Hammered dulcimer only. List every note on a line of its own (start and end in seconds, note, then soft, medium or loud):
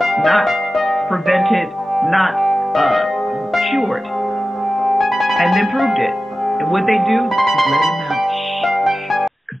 0.00 0.99 D3 medium
0.00 0.25 G3 medium
0.00 0.19 B3 medium
0.00 0.19 D4 medium
0.00 0.19 G4 medium
0.26 0.48 G3 soft
0.26 0.42 B3 soft
0.26 0.43 D4 soft
0.49 0.73 G3 medium
0.74 1.05 G3 medium
0.74 0.92 B3 medium
0.74 0.92 D4 medium
0.74 0.93 G4 medium
1.00 2.01 D3 medium
1.27 1.50 G3 medium
1.27 1.44 B3 medium
1.27 1.44 D4 medium
1.27 1.44 G4 medium
1.51 1.76 G3 medium
1.78 2.05 G3 medium
1.78 1.95 B3 medium
1.78 1.95 D4 medium
1.78 1.95 G4 medium
2.02 2.81 D3 medium
2.27 2.49 G3 medium
2.27 2.44 B3 medium
2.27 2.44 D4 medium
2.27 2.44 G4 medium
2.50 2.81 G3 medium
2.50 2.67 B3 soft
2.50 2.67 D4 medium
2.50 2.68 G4 medium
2.74 3.31 F3 medium
3.01 3.52 G#3 medium
3.01 3.18 C4 medium
3.01 3.18 F4 medium
3.01 3.19 G#4 medium
3.26 4.27 C3 medium
3.53 4.02 G#3 medium
3.53 3.70 C4 medium
3.53 3.70 F4 medium
3.53 3.70 G#4 medium
3.78 4.31 F3 medium
4.03 4.52 G#3 medium
4.03 4.20 C4 medium
4.03 4.21 F4 medium
4.03 4.21 G#4 medium
4.28 5.51 C3 medium
4.53 4.76 G#3 medium
4.53 4.70 C4 medium
4.53 4.70 F4 medium
4.53 4.71 G#4 medium
4.77 5.27 G#3 medium
4.77 4.94 C4 medium
4.77 4.94 F4 medium
4.77 4.94 G#4 medium
5.01 5.57 F3 medium
5.28 5.77 G#3 medium
5.28 5.45 C4 medium
5.28 5.45 F4 medium
5.28 5.46 G#4 medium
5.52 6.53 C3 medium
5.79 6.29 G#3 medium
5.79 5.96 C4 medium
5.79 5.97 F4 soft
5.79 5.97 G#4 medium
6.05 6.58 F3 medium
6.30 6.79 G#3 medium
6.30 6.48 C4 medium
6.30 6.48 F4 medium
6.30 6.48 G#4 medium
6.54 7.34 C3 medium
6.80 7.03 G#3 medium
6.80 6.97 C4 medium
6.80 6.97 F4 medium
6.80 6.98 G#4 medium
7.04 7.34 G#3 medium
7.04 7.21 C4 medium
7.04 7.21 F4 medium
7.04 7.22 G#4 medium
7.29 7.53 G3 medium
7.54 7.84 G3 medium
7.54 7.71 B3 medium
7.54 7.72 D4 soft
7.54 7.72 G4 medium
7.80 8.82 D3 medium
8.07 8.30 G3 medium
8.07 8.24 B3 soft
8.07 8.24 D4 medium
8.07 8.24 G4 medium
8.31 8.58 G3 medium
8.59 8.85 G3 medium
8.59 8.75 B3 medium
8.59 8.76 D4 medium
8.59 8.76 G4 medium
8.83 9.28 D3 medium
9.08 9.28 G3 medium
9.08 9.25 B3 medium
9.08 9.25 D4 medium
9.08 9.25 G4 medium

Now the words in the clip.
not prevented, not uh, cured, and then proved it. And what they do, just let him out. Shh.